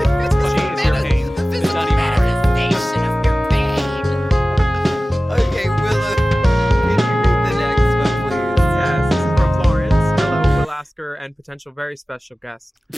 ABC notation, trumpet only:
X:1
M:4/4
L:1/8
Q:1/4=113
K:Bbdor
V:1 name="Trumpet"
F A2 z3 A2 | F2 E2 E2 D2 | A A2 z2 A c2 | B2 A2 A3 F |
F2 E2 z E F2 |]